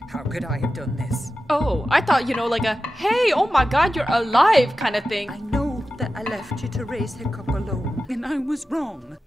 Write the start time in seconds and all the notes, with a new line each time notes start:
0.01 taiko high, high woodblock
0.14 taiko high, high woodblock
0.25 taiko low-mid, taiko mid, taiko high
0.40 taiko high
0.50 taiko low-mid, taiko mid, taiko high, high woodblock
0.63 taiko low-mid, taiko mid, taiko high, high woodblock
0.75 taiko high
0.87 taiko low-mid, taiko mid, taiko high
0.99 taiko low-mid, taiko mid, taiko high, high woodblock
1.11 taiko low-mid, taiko mid, taiko high, high woodblock
1.25 taiko high
1.37 high woodblock
1.51 taiko high
1.61 taiko, taiko low-mid, taiko high, high woodblock
1.73 taiko low-mid, taiko high
1.85 taiko low-mid, taiko high
1.97 taiko low-mid, taiko high, high woodblock
2.10 taiko rim, taiko high, high woodblock
2.23 taiko high
2.34 taiko rim, taiko high
2.47 taiko high, high woodblock
2.59 taiko low-mid, taiko high, high woodblock
2.74 taiko high
2.84 taiko rim, taiko high
2.99 taiko high
3.09 taiko high, high woodblock
3.23 taiko high
3.34 taiko high, high woodblock
3.46 taiko high
3.58 taiko, taiko mid, taiko high, high woodblock
3.71 taiko mid, taiko high
3.83 taiko mid, taiko high
3.95 taiko mid, taiko high, high woodblock
4.07 taiko rim, taiko high, high woodblock
4.22 taiko high
4.33 taiko rim, taiko high
4.44 taiko high, high woodblock
4.55 taiko mid, taiko high, high woodblock
4.70 taiko high
4.81 taiko rim, taiko high
4.93 taiko high, high woodblock
5.05 taiko high, high woodblock
5.17 taiko high
5.29 taiko high, high woodblock
5.42 taiko high
5.53 taiko, taiko low-mid, taiko high, high woodblock
5.66 taiko high
5.78 taiko high
5.90 taiko high, high woodblock
6.02 taiko low-mid, taiko high, high woodblock
6.15 taiko high
6.27 taiko rim, taiko high
6.39 taiko high, high woodblock
6.51 taiko low-mid, taiko high, high woodblock
6.63 taiko low-mid, taiko high
6.75 taiko low-mid, taiko high
6.88 taiko high, high woodblock
6.99 taiko low-mid, taiko high, high woodblock
7.12 taiko high
7.24 taiko low-mid, taiko high, high woodblock
7.37 taiko high
7.48 taiko, taiko low-mid, taiko mid, taiko high, high woodblock
7.60 taiko high
7.72 taiko low-mid, taiko mid, taiko high
7.84 taiko low-mid, taiko mid, taiko high, high woodblock
7.97 taiko high, high woodblock